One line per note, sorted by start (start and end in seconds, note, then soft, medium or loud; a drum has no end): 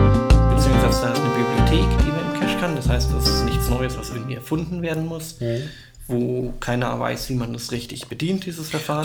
0.00 0.13 G1 loud
0.00 1.20 C4 loud
0.00 0.69 G4 medium
0.14 0.26 A#2 medium
0.14 closed hi-hat soft
0.30 0.95 A1 loud
0.30 0.49 D3 medium
0.30 kick loud
0.30 cross-stick loud
0.30 closed hi-hat loud
0.57 0.69 D3 medium
0.72 0.91 A#2 medium
0.72 0.91 G3 medium
0.72 0.91 A#3 medium
0.72 0.91 D4 medium
0.72 0.93 F4 medium
0.72 0.89 G4 medium
0.72 0.92 G4 medium
0.72 0.89 A#4 medium
0.72 0.89 D5 medium
0.72 0.90 G5 medium
0.72 closed hi-hat medium
0.98 closed hi-hat medium
1.14 1.33 D3 loud
1.14 1.95 G4 loud
1.14 closed hi-hat medium
1.19 2.04 A#3 loud
1.56 1.98 A#1 loud
1.56 1.75 A#2 medium
1.56 1.75 G3 medium
1.56 1.75 A#3 loud
1.56 1.75 D4 medium
1.56 1.73 G4 loud
1.56 1.76 G4 loud
1.56 1.74 A#4 medium
1.56 1.74 D5 medium
1.56 1.74 G5 loud
1.56 closed hi-hat medium
1.82 closed hi-hat medium
1.98 2.17 C3 medium
1.98 2.62 D4 loud
1.98 kick loud
1.98 cross-stick loud
1.98 closed hi-hat medium
2.03 2.62 D4 loud
2.25 2.37 D3 medium
2.41 2.60 A#2 medium
2.41 2.60 G3 medium
2.41 2.60 A#3 medium
2.41 2.60 D4 medium
2.41 2.58 G4 loud
2.41 2.60 G4 medium
2.41 2.58 A#4 medium
2.41 2.58 D5 medium
2.41 2.58 G5 loud
2.41 closed hi-hat medium
2.66 2.78 G4 medium
2.66 2.78 A#4 medium
2.66 2.78 D5 medium
2.66 2.78 G5 medium
2.66 closed hi-hat soft
2.85 3.49 C2 loud
2.85 5.35 G4 loud
2.85 high tom medium
3.10 high tom medium
3.25 3.44 D3 medium
3.25 3.44 G3 medium
3.25 3.44 C4 medium
3.25 3.44 D#4 loud
3.25 3.42 G4 medium
3.25 3.44 G4 medium
3.25 3.42 C5 medium
3.25 3.43 D#5 medium
3.25 3.43 G5 loud
3.51 4.09 A#1 medium
3.51 3.63 C3 medium
3.51 high tom medium
3.69 kick loud
3.69 mid tom medium
3.94 4.06 D#3 medium
4.10 4.28 C3 medium
4.10 4.28 G3 medium
4.10 4.29 C4 medium
4.10 4.29 D#4 medium
4.10 4.27 G4 medium
4.10 4.29 G4 medium
4.10 4.27 C5 medium
4.10 4.27 D#5 medium
4.10 4.28 G5 medium
4.10 mid tom medium
4.36 mid tom medium
4.53 4.94 C2 medium
4.53 4.70 D#3 medium
4.78 mid tom medium
4.95 5.20 A#1 medium
4.95 5.13 C3 medium
4.95 5.13 G3 medium
4.95 5.13 C4 medium
4.95 5.13 D#4 medium
4.95 5.11 G4 medium
4.95 5.13 G4 medium
4.95 5.12 C5 medium
4.95 5.12 D#5 medium
4.95 5.12 G5 loud
4.95 mid tom loud
5.38 6.19 C2 loud
5.38 5.55 D3 medium
5.38 kick loud
5.38 floor tom medium
5.62 5.74 D#3 medium
5.62 floor tom medium
5.78 5.97 A#2 medium
5.78 5.97 G3 medium
5.78 5.97 C4 medium
5.78 5.97 D#4 medium
5.78 5.95 G4 loud
5.78 5.98 G4 medium
5.78 5.96 C5 loud
5.78 5.96 D#5 medium
5.78 5.96 G5 loud
5.78 floor tom loud
6.04 6.12 D#5 soft
6.04 6.12 G5 soft
6.04 floor tom medium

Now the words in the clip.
beziehungsweise da hast eine Bibliothek, die Memcache kann, das heißt, das ist nichts Neues, was irgendwie erfunden werden muss. Wo keiner weiß, wie man das richtig bedient, dieses Verfahren.